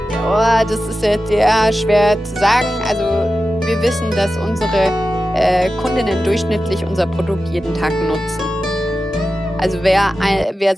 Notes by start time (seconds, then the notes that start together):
Already playing: B3
0.08 A1 A2 E3 A3 C#4 E4 A4
0.13 C#4
0.59 E3 A3 C#4 E4
0.85 A3 C#4 E4
1.09 E3 A3 C#4 E4
1.59 A1 A2 E3 A3 B3 E4
2.09 E3 A3 B3 E4
2.35 A3 B3 E4 F#5
2.59 E3 A3 B3 E4 E5
2.85 B3 E4 E5
2.89 A3
3.10 E2 A2 E3 A3 B3 E4
3.60 E3 A3 B3 E4 D5
3.86 A3 B3 E4 C#5
4.12 E3 A3 B3 B4
4.16 E4
4.36 A3 B3 E4
4.59 A1 A2 E3 A4
4.63 A3 B3 E4
4.86 F#4
5.11 E3 A3 B3 E4
5.37 A3 B3 E4
5.60 E3 A3 B3 E4
5.87 F#4
6.10 E2 A2 E3 A3 B3 E4
6.61 E3 A3 B3 E4
6.88 A3 B3 E4
7.12 E3 A3 B3 E4
7.38 A3 B3 E4
7.62 A1 A2 F#3 A3 D4 E4
7.90 A4
8.13 F#3 A3 D4 E4 A4
8.39 C#5
8.63 F#3 A3 D4 E4 D5
8.88 A3 D4 E4
9.13 A1 A2 F#3 A3 D4 E4 E5
9.63 F#3 A3 D4
9.67 E4
9.88 A3 D4 E4
10.14 F#3 A3 D4 E4